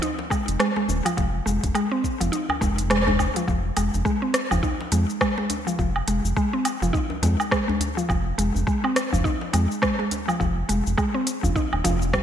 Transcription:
0.02 synth pluck D#4, closed hi-hat, cabasa
0.19 djembe slap
0.30 synth pluck G#3, kick, cabasa, low woodblock
0.48 analog synth bass F1, closed hi-hat, cabasa
0.59 synth pluck G#3, cross-stick, closed hi-hat, cabasa
0.76 synth pluck G#3, djembe slap
0.88 analog synth bass D#1, djembe tone, cabasa
1.05 synth pluck F3, closed hi-hat, djembe slap, cabasa, low woodblock
1.17 analog synth bass F1, synth pluck F3, kick, closed hi-hat, cabasa
1.46 analog synth bass F1, synth pluck G#3, cabasa
1.63 analog synth bass F1, kick, closed hi-hat, djembe tone, cabasa
1.75 synth pluck G#3, closed hi-hat, cabasa, low woodblock
1.91 synth pluck C4
2.04 kick, cabasa
2.20 analog synth bass F1, synth pluck F3, closed hi-hat, djembe slap, cabasa
2.32 synth pluck D#4, closed hi-hat, cabasa
2.49 djembe tone, low woodblock
2.61 analog synth bass F1, synth pluck G#3, kick, djembe slap, djembe tone, cabasa
2.78 closed hi-hat, cabasa
2.90 synth pluck G#3, cross-stick, closed hi-hat, cabasa
3.07 synth pluck G#3, djembe slap, djembe bass
3.19 kick, djembe bass, cabasa, low woodblock
3.36 synth pluck F3, closed hi-hat, djembe slap, cabasa
3.48 analog synth bass F1, synth pluck F3, kick, cabasa
3.77 analog synth bass F1, synth pluck G#3, closed hi-hat, cabasa, low woodblock
3.94 analog synth bass F1, djembe tone, cabasa
4.05 synth pluck G#3, kick, cabasa
4.22 synth pluck C4
4.34 cross-stick, closed hi-hat, cabasa
4.51 analog synth bass F1, synth pluck F3, djembe slap, djembe bass, cabasa, low woodblock
4.63 synth pluck D#4, kick, cabasa
4.81 djembe slap
4.92 analog synth bass F2, synth pluck G#3, closed hi-hat, cabasa
5.10 cabasa
5.21 synth pluck G#3, kick, cross-stick, cabasa, low woodblock
5.38 synth pluck G#3, djembe slap
5.50 closed hi-hat, djembe tone, cabasa
5.67 synth pluck F3, djembe slap, cabasa
5.79 analog synth bass F1, synth pluck F3, kick, cabasa
5.96 low woodblock
6.08 analog synth bass F1, synth pluck G#3, closed hi-hat, cabasa
6.24 analog synth bass F1, cabasa
6.36 synth pluck G#3, kick, cabasa
6.53 synth pluck C4
6.65 closed hi-hat, cabasa, low woodblock
6.82 analog synth bass F1, synth pluck F3, djembe slap, cabasa
6.93 synth pluck D#4, kick, cabasa
7.10 djembe tone
7.22 analog synth bass F2, synth pluck G#3, closed hi-hat, djembe slap, djembe tone, cabasa
7.40 cabasa, low woodblock
7.51 synth pluck G#3, kick, cross-stick, cabasa
7.68 synth pluck G#3, djembe slap, djembe bass
7.80 closed hi-hat, djembe bass, cabasa
7.97 synth pluck F3, cabasa
8.09 analog synth bass F1, synth pluck F3, kick, cabasa, low woodblock
8.38 analog synth bass F1, synth pluck G#3, closed hi-hat, cabasa
8.55 analog synth bass F1, djembe tone, cabasa
8.67 synth pluck G#3, kick, cabasa
8.84 synth pluck C4, low woodblock
8.96 cross-stick, closed hi-hat, cabasa
9.13 analog synth bass F1, synth pluck F3, djembe slap, djembe bass, cabasa
9.24 synth pluck D#4, kick, cabasa
9.41 djembe slap
9.53 analog synth bass F2, synth pluck G#3, closed hi-hat, cabasa, low woodblock
9.71 cabasa
9.82 synth pluck G#3, kick, cross-stick, cabasa
9.99 synth pluck G#3, djembe slap
10.11 closed hi-hat, djembe tone, cabasa
10.28 synth pluck F3, djembe slap, cabasa, low woodblock
10.40 analog synth bass F1, synth pluck F3, kick, cabasa
10.69 analog synth bass F1, synth pluck G#3, closed hi-hat, cabasa
10.87 analog synth bass F1, cabasa
10.98 synth pluck G#3, kick, cabasa, low woodblock
11.14 synth pluck C4
11.27 closed hi-hat, cabasa
11.43 analog synth bass F1, synth pluck F3, djembe slap, djembe bass, cabasa
11.56 synth pluck D#4, kick, cabasa
11.73 analog synth bass D#1, djembe tone, low woodblock
11.84 analog synth bass F1, synth pluck F3, closed hi-hat, djembe slap, djembe tone, cabasa
12.02 cabasa
12.13 synth pluck G3, kick, cross-stick, cabasa

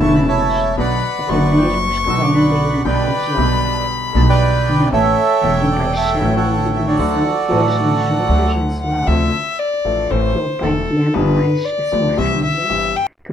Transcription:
Already playing: grand piano C#3, bandoneon E4, violin A5
0.00 upright bass E1, grand piano E1 E2 A3 B3 E4, bandoneon C#6
0.15 bandoneon B5
0.28 bandoneon C#5 E5 A5
0.77 grand piano B1 B2 D3 F#3 B3 F#4, upright bass B1, bandoneon B4 D5 F#5, violin B5
1.27 grand piano F#1 F#2 D3 F#3 B3, upright bass F#1, violin C#6
1.31 grand piano F#4
1.58 bandoneon G5
2.05 grand piano B1 B2 D3 F#3 B3 F#4, upright bass B1
2.10 bandoneon E6
2.21 bandoneon D6
2.34 bandoneon D5 F#5 B5
2.85 grand piano B1 B2 D3 G3 B3 G4, upright bass B1, bandoneon B4 D5 G5, violin B5
3.35 upright bass B1, grand piano B1 B2 D3 G3 B3 G4
3.64 bandoneon A5
4.13 grand piano B1 B2 D3 G3 B3, upright bass B1, bandoneon A5
4.17 grand piano G4
4.29 bandoneon B4 D5 G5
4.92 grand piano A1 A2 E3 A3 C#4 A4, upright bass A1, bandoneon A4 C#5 E5, violin G5
5.41 grand piano E1 E2 E3 A3 C#4, upright bass E1
5.46 grand piano A4
5.72 bandoneon D5
5.96 bandoneon A4 C#5 E5
6.20 grand piano A1 A2 E3 A3 C#4, upright bass A1
6.24 grand piano A4
6.36 bandoneon A4 C#5 F#5
6.76 bandoneon E5
6.87 bandoneon F#4 A4 D5
6.98 grand piano D2 D3 F#3 A3 D4 A4, upright bass D2, violin F#5
7.49 upright bass A1, grand piano A1 A2 F#3 A3 D4 A4, violin F#5
8.27 grand piano D2 D3 F#3 A3 D4 A4, upright bass D2
8.81 violin F#5
9.07 grand piano D2 D3 F3 A3 D4 A4, upright bass D2, violin E5
9.59 violin D5
9.85 upright bass A1, grand piano A1 A2 F3 A3 D4 A4
10.10 grand piano A1 A2 E3 A3 C4 A4, upright bass A1, violin C5
10.62 grand piano E1 E2 E3 A3 C4 A4, upright bass E1, violin A4
11.13 grand piano G1 G2 F3 B3 D4 G4, upright bass G1, violin B4
11.65 violin D5
11.91 grand piano D2 D3 F3 B3 D4 G4, upright bass D2
12.17 grand piano C2 C3 E3 G3 C4 G4, upright bass C2, violin E5
12.44 violin E5
12.69 grand piano G1 G2 E3 G3 C4 G4, upright bass G1
12.96 violin G5

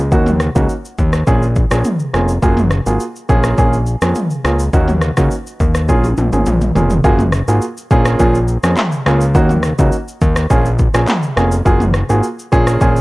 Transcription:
Already playing: analog synth bass C#2
0.12 analog synth bass D#2, grand piano A#3 C#4 D#4 F#4, kick, shaker
0.26 mid tom, shaker
0.40 cross-stick, shaker
0.55 analog synth bass C#2, grand piano A#3 C#4 D#4 F#4, kick, shaker
0.69 shaker
0.85 shaker
0.98 analog synth bass D#2, kick, shaker
1.13 cross-stick, shaker
1.27 analog synth bass A#1, grand piano A#3 C#4 F4 G#4, kick, shaker
1.42 shaker
1.56 kick, shaker
1.71 analog synth bass A#1, grand piano A#3 C#4 F4 G#4, cross-stick, shaker
1.84 mid tom, shaker
1.99 shaker
2.13 analog synth bass F1, grand piano A#3 C#4 F4 G#4, cross-stick, shaker
2.28 shaker
2.42 analog synth bass F#1, grand piano A#3 F4 F#4 G#4, kick, shaker
2.57 mid tom, shaker
2.71 cross-stick, shaker
2.86 analog synth bass G#1, grand piano A#3 F4 F#4 G#4, shaker
3.00 shaker
3.16 shaker
3.29 analog synth bass A#1, grand piano A#3 C#4 F4 G#4, kick, shaker
3.44 cross-stick, shaker
3.58 analog synth bass A#1, grand piano A#3 C#4 F4 G#4, kick, shaker
3.73 shaker
3.86 shaker
4.02 analog synth bass F2, grand piano A#3 C#4 F4 G#4, cross-stick, shaker
4.15 mid tom, shaker
4.30 shaker
4.44 analog synth bass C#2, grand piano A#3 C#4 F4 G#4, cross-stick, shaker
4.59 shaker
4.73 analog synth bass D#2, grand piano A#3 C#4 D#4 F#4, kick, shaker
4.88 mid tom, shaker
5.01 cross-stick, shaker
5.17 analog synth bass C#2, grand piano A#3 C#4 D#4 F#4, kick, cross-stick, shaker
5.31 shaker
5.47 shaker
5.60 analog synth bass D#2, kick, shaker
5.75 cross-stick, shaker
5.88 analog synth bass A#1, grand piano A#3 C#4 F4 G#4, kick, high tom, shaker
6.04 high tom, shaker
6.17 analog synth bass A#1, mid tom, shaker
6.32 analog synth bass G#1, grand piano A#3 C#4 F4 G#4, mid tom, shaker
6.46 analog synth bass A#1, mid tom, shaker
6.61 mid tom, shaker
6.75 analog synth bass F1, grand piano A#3 C#4 F4 G#4, floor tom, shaker
6.90 floor tom, shaker
7.04 analog synth bass F#1, grand piano A#3 F4 F#4 G#4, kick, shaker
7.19 mid tom, shaker
7.32 cross-stick, shaker
7.48 analog synth bass G#1, grand piano A#3 F4 F#4 G#4, shaker
7.62 shaker
7.77 shaker
7.91 analog synth bass A#1, grand piano A#3 C#4 F4 G#4, kick, shaker
8.05 cross-stick, shaker
8.19 analog synth bass A#1, grand piano A#3 C#4 F4 G#4, kick, shaker
8.35 shaker
8.48 shaker
8.63 analog synth bass F2, grand piano A#3 C#4 F4 G#4, cross-stick, shaker
8.77 clap, mid tom, shaker
8.92 shaker
9.06 analog synth bass C#2, grand piano A#3 C#4 F4 G#4, cross-stick, shaker
9.21 shaker
9.35 analog synth bass D#2, grand piano A#3 C#4 D#4 F#4, kick, shaker
9.49 mid tom, shaker
9.63 cross-stick, shaker
9.78 analog synth bass C#2, grand piano A#3 C#4 D#4 F#4, kick, shaker
9.92 shaker
10.08 shaker
10.21 analog synth bass D#2, kick, shaker
10.36 cross-stick, shaker
10.50 analog synth bass A#1, grand piano A#3 C#4 F4 G#4, kick, shaker
10.65 shaker
10.79 kick, shaker
10.94 analog synth bass A#1, grand piano A#3 C#4 F4 G#4, cross-stick, shaker
11.08 clap, mid tom, shaker
11.23 shaker
11.36 analog synth bass F1, grand piano A#3 C#4 F4 G#4, cross-stick, shaker
11.52 shaker
11.65 analog synth bass F#1, grand piano A#3 F4 F#4 G#4, kick, shaker
11.80 mid tom, shaker
11.94 cross-stick, shaker
12.09 analog synth bass G#1, grand piano A#3 F4 F#4 G#4, shaker
12.23 shaker
12.39 shaker
12.52 analog synth bass A#1, grand piano A#3 C#4 F4 G#4, kick, shaker
12.67 cross-stick, shaker
12.81 analog synth bass A#1, grand piano A#3 C#4 F4 G#4, kick, shaker
12.96 shaker

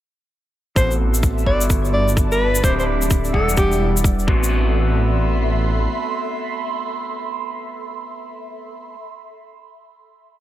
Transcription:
0.76 detuned saw bass A1, clean electric guitar B3 C4 F#4 A4, ambient pad D4 D5, analog synth pad A4, alto saxophone C5, kick, shaker
0.90 analog synth pad E5, shaker
1.10 analog synth pad C6, shaker
1.23 kick, shaker
1.38 shaker
1.46 detuned saw bass G1, analog synth pad G3, clean electric guitar B3 E4 F#4 A4, alto saxophone D5, kick
1.61 analog synth pad D5, shaker
1.66 analog synth pad A5, kick, shaker
1.85 shaker
1.93 alto saxophone D5
2.01 analog synth pad B5
2.08 shaker
2.17 kick, shaker
2.32 alto saxophone B4, shaker
2.55 shaker
2.63 detuned saw bass D1, clean electric guitar C4 D4 E4 G4, analog synth pad D4, alto saxophone C5, kick, shaker
2.79 alto saxophone C5, shaker
2.85 analog synth pad A4
2.98 analog synth pad E5, shaker
3.10 kick, shaker
3.24 shaker
3.33 detuned saw bass E1, clean electric guitar G3 D4 E4 F#5, analog synth pad E4, alto saxophone A4, kick
3.49 shaker
3.53 analog synth pad B4, shaker
3.57 alto saxophone G4, kick
3.72 shaker
3.97 shaker
4.04 kick, shaker
4.19 shaker
4.27 detuned saw bass A1, clean electric guitar A3 B3 C4 F#4, analog synth pad A4, kick
4.37 analog synth pad E5
4.43 shaker
4.68 analog synth pad B5
4.73 analog synth pad C6

